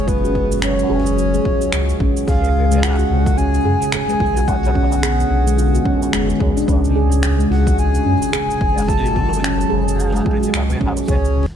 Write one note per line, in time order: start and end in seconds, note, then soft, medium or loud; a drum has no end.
0.00 0.84 F#1 medium
0.00 11.46 G#3 medium
0.00 2.23 C#4 medium
0.07 2.26 F#3 medium
0.07 0.23 F4 medium
0.07 2.26 G#4 medium
0.07 0.59 B4 loud
0.07 kick loud
0.07 shaker medium
0.23 0.30 F#4 medium
0.23 shaker soft
0.35 kick medium
0.52 shaker medium
0.62 0.89 C#4 medium
0.62 0.88 C#5 medium
0.62 finger snap loud
0.62 shaker medium
0.79 shaker soft
0.90 1.39 F#1 loud
0.90 1.05 G#4 loud
0.90 1.97 C#5 medium
1.06 shaker medium
1.18 shaker medium
1.34 1.45 G#3 medium
1.34 shaker soft
1.45 1.60 F4 medium
1.45 kick loud
1.61 1.68 F#4 medium
1.61 shaker medium
1.72 1.93 C#2 medium
1.72 finger snap loud
1.72 shaker medium
1.89 shaker soft
2.00 2.11 A1 loud
2.00 2.27 C#4 medium
2.00 kick loud
2.17 shaker medium
2.27 3.04 C#2 loud
2.27 4.46 C#3 medium
2.27 4.46 G#3 medium
2.27 2.43 G#4 loud
2.27 2.84 F5 loud
2.27 kick loud
2.27 shaker medium
2.44 shaker soft
2.71 2.82 G#3 medium
2.71 shaker medium
2.83 2.98 F4 medium
2.83 3.39 F#5 loud
2.83 finger snap loud
2.83 shaker medium
2.99 3.05 F#4 medium
2.99 shaker soft
3.10 3.59 C#2 loud
3.26 kick loud
3.26 shaker medium
3.37 3.64 C#4 medium
3.37 3.92 G#5 loud
3.37 shaker medium
3.54 shaker soft
3.65 3.76 F#2 medium
3.65 3.81 G#4 medium
3.82 shaker medium
3.92 4.49 G#5 loud
3.92 finger snap medium
3.92 shaker medium
4.08 4.20 G#3 medium
4.08 shaker soft
4.20 5.24 B1 medium
4.20 4.35 F4 medium
4.20 kick loud
4.37 4.43 F#4 medium
4.37 shaker medium
4.48 6.66 D3 medium
4.48 6.66 B3 medium
4.48 6.13 F#5 loud
4.48 kick loud
4.48 shaker medium
4.65 shaker soft
4.75 5.02 C#4 medium
4.75 kick medium
4.92 shaker medium
5.03 5.18 G#4 loud
5.03 finger snap loud
5.03 shaker medium
5.20 shaker soft
5.30 5.79 B1 loud
5.46 5.57 G#3 medium
5.46 shaker medium
5.58 5.73 F4 medium
5.58 shaker medium
5.74 5.80 F#4 medium
5.74 shaker soft
5.85 6.01 C#4 medium
5.85 kick loud
6.02 shaker medium
6.13 6.33 F#1 medium
6.13 6.28 G#3 medium
6.13 finger snap loud
6.13 shaker medium
6.29 6.40 G#3 medium
6.29 shaker soft
6.40 6.51 D2 loud
6.40 6.55 G#4 medium
6.40 kick loud
6.57 6.68 D4 loud
6.57 shaker medium
6.68 7.45 C#2 loud
6.68 8.86 C#3 medium
6.68 8.86 G#3 medium
6.68 6.95 C#4 medium
6.68 kick loud
6.68 shaker medium
6.84 shaker soft
6.96 7.11 G#4 loud
7.12 shaker medium
7.23 finger snap loud
7.23 shaker medium
7.39 7.50 G#3 medium
7.39 shaker soft
7.51 8.00 C#2 loud
7.51 7.66 F4 medium
7.51 7.76 F#5 medium
7.67 7.73 F#4 medium
7.67 kick loud
7.67 shaker medium
7.78 8.30 G#5 loud
7.78 shaker medium
7.95 shaker soft
8.05 8.17 F#2 medium
8.05 8.32 C#4 medium
8.22 shaker medium
8.32 8.48 G#4 loud
8.32 8.89 G#5 loud
8.32 finger snap medium
8.32 shaker medium
8.50 shaker soft
8.61 9.65 F#1 medium
8.61 kick loud
8.77 8.88 G#3 medium
8.77 shaker medium
8.88 11.06 F#3 medium
8.88 11.06 G#3 loud
8.88 9.03 F4 medium
8.88 9.98 A5 loud
8.88 kick loud
8.88 shaker medium
9.04 9.10 F#4 medium
9.04 shaker soft
9.16 kick medium
9.33 shaker medium
9.42 9.69 C#4 medium
9.42 finger snap loud
9.42 shaker medium
9.61 shaker soft
9.70 10.20 F#1 loud
9.70 9.86 G#4 loud
9.88 shaker medium
10.00 shaker medium
10.13 10.25 G#3 medium
10.13 shaker soft
10.25 10.41 F4 medium
10.25 kick loud
10.41 10.48 F#4 medium
10.41 shaker medium
10.54 10.73 C#2 medium
10.54 finger snap medium
10.54 shaker medium
10.70 shaker soft
10.80 10.92 A1 loud
10.80 11.07 C#4 medium
10.80 kick loud
10.97 shaker medium
11.07 11.46 C#2 loud
11.07 11.46 C#3 medium
11.07 11.46 G#3 medium
11.07 11.23 G#4 medium
11.07 11.46 C#5 loud
11.07 kick loud
11.07 shaker medium
11.25 shaker soft